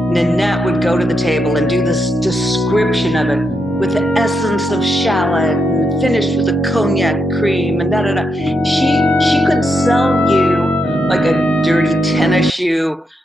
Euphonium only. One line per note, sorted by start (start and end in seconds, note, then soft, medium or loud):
0.00 1.02 D#4 soft
1.01 1.44 F#4 soft
1.43 1.87 E4 soft
1.85 2.28 D#4 soft
2.29 2.71 F#4 soft
2.70 3.11 E4 soft
3.10 3.50 D#4 soft
3.49 4.45 C#4 soft
4.70 5.08 C#4 soft
5.11 5.52 D#4 soft
5.51 5.92 E4 soft
5.91 6.35 D#4 medium
6.33 6.77 C#4 soft
6.75 7.17 E4 soft
7.16 8.42 F#4 soft
8.40 9.63 D#4 medium
9.62 10.59 C#4 soft
10.86 12.50 B3 medium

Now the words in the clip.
Nanette would go to the table and do this description of it with the essence of shallot and finished with a cognac cream and da da da. She she could sell you like a dirty tennis shoe